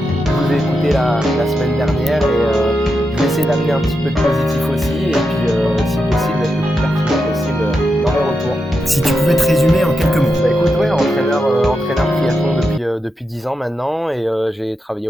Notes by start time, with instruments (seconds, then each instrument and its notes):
Already playing: slap bass G1, grand piano G#2 F#3 A#3 F#4 G#4 A#4 C5, tonewheel organ F#3 A#3 C4 G#4 F#5, saxophone section F#4
0.09 floor tom
0.24 slap bass G#1, grand piano G#2 F#3 G#3 D#4 C5, tonewheel organ F#3 C4 D#4 G#4, saxophone section C4 F4, kick, crash
0.57 saxophone section F4, closed hi-hat
0.89 saxophone section F#4, kick, snare, closed hi-hat
1.20 slap bass D#2, grand piano G#3 D#4, saxophone section C4 G#4, clap, closed hi-hat
1.24 saxophone section D#4, grand piano F#4 A#4, snare
1.56 closed hi-hat
1.88 kick, closed hi-hat
2.19 slap bass C#2, grand piano C#3 A#3 F4 G#4 C#5, tonewheel organ F3 A#3 C#4, saxophone section G#4, kick, closed hi-hat
2.23 saxophone section F4, tonewheel organ G#4
2.53 closed hi-hat
2.86 kick, snare, closed hi-hat
3.17 slap bass G#1, grand piano A#3 F4 G#4 C5, saxophone section A#4, snare, clap, closed hi-hat
3.21 saxophone section F4
3.52 closed hi-hat
3.84 kick, closed hi-hat
4.15 slap bass D#2, grand piano D#3 A#3 D#4 G4 C5, tonewheel organ D#3 C#4, kick, closed hi-hat
4.19 tonewheel organ A#3 G4
4.24 grand piano C#5
4.50 closed hi-hat
4.82 kick, snare, closed hi-hat
5.13 slap bass A#1, grand piano A#3 D#4 G4 C#5, snare, clap, closed hi-hat
5.48 closed hi-hat
5.63 grand piano C#5 A#5
5.78 grand piano A#4 G5, kick, closed hi-hat
5.97 grand piano G4 D#5
6.11 slap bass G#1, grand piano G#2 G#3 D#4 F#4 B4, tonewheel organ D#3 G#3 C4 F#4, kick, closed hi-hat
6.21 grand piano C5
6.44 closed hi-hat
6.63 clean electric guitar C4 G#4
6.77 clean electric guitar A#4, kick, closed hi-hat
6.95 clean electric guitar C4 G#4
7.08 slap bass D#2, grand piano G#3 D#4 F#4 D5, saxophone section F#4, snare, clap, closed hi-hat
7.18 grand piano D#5
7.43 saxophone section A#4, closed hi-hat
7.74 saxophone section G#4, kick, closed hi-hat
8.06 slap bass F#1, tonewheel organ D#3 A#3 C#4 F4, grand piano A#3 D#4 F#4 C5, saxophone section A#3 D#4 F#4, kick, closed hi-hat
8.13 tonewheel organ F#4, grand piano C#5
8.40 saxophone section F#4, closed hi-hat
8.72 saxophone section A#4, kick, snare, closed hi-hat
9.03 slap bass G1, grand piano G2 G3 C#4 E4 A#4, tonewheel organ E3 A#3 C#4 G4, saxophone section E4, snare, clap, closed hi-hat
9.08 saxophone section C5
9.38 closed hi-hat
9.69 kick, closed hi-hat
9.99 slap bass G#1, grand piano G#2 G#3 C#4 F4 C5, tonewheel organ G#3 C#4 G#4 C5, kick, closed hi-hat
10.04 saxophone section F4 C5
10.34 closed hi-hat
10.66 kick, closed hi-hat
10.99 slap bass G#2, grand piano G#3 C#4 F4 G#4, snare, clap, closed hi-hat
11.04 saxophone section F4
11.32 closed hi-hat
11.37 saxophone section G#4
11.64 kick, closed hi-hat
11.70 saxophone section F#4
11.96 slap bass G#1, grand piano G#2 F#3 G#3 D#4 C5, tonewheel organ F#3 C4 D#4 G#4, saxophone section C4 F4, kick, closed hi-hat
12.30 closed hi-hat
12.62 kick, closed hi-hat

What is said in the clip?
Je vous ai écouté la, semaine dernière et euh, je vais essayer d'amener un petit peu de positif aussi et puis euh, si possible d'être le plus pertinent possible euh, dans mes retours. Si tu pouvais te résumer en quelques mots. Bah écoute ouais, entraîneur euh, entraîneur triathlon depuis depuis 10 ans maintenant et j'ai travaillé